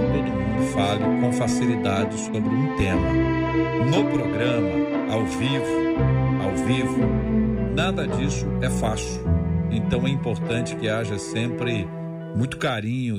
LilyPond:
<<
  \new Staff \with { instrumentName = "Violin section" } { \time 3/4 \key e \minor \tempo 4 = 58 r4 e''4 e''4 | r4 e''4 e''4 | e''4 e''4 dis''4 | r4 e''4 e''4 | }
  \new Staff \with { instrumentName = "Violin section" } { \time 3/4 \key e \minor r4 a'4 a'4 | r4 bes'4 bes'4 | bes'4 b'4 b'4 | r4 b'4 b'4 | }
  \new Staff \with { instrumentName = "Viola section" } { \time 3/4 \key e \minor r4 e'4 e'4 | r4 e'4 e'4 | g'4 g'4 a'4 | r4 g'4 g'4 | }
  \new Staff \with { instrumentName = "Harp" } { \time 3/4 \key e \minor c8 a'8 e'8 a'8 c'8 a'8 | c8 bes'8 e'8 bes'8 c'8 bes'8 | c8 <e' g'>8 b,8 <e' g'>8 b,8 <dis' a'>8 | e8 b'8 g'8 b'8 e'8 b'8 | }
  \new Staff \with { instrumentName = "Cello section" } { \time 3/4 \key e \minor c'4 b4 a8 c'8 | e'4 d'4 c'8 e'8 | c'4 a8 g8 fis4 | fis4 e4. r8 | }
  \new Staff \with { instrumentName = "Double bass section" } { \clef bass \time 3/4 \key e \minor c,4 r2 | c,4 r2 | c,4 b,,4 b,,4 | e,4 r2 | }
>>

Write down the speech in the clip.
todo mundo fale com facilidade sobre um tema. No programa, ao vivo, ao vivo, nada disso é fácil. Então é importante que haja sempre muito carinho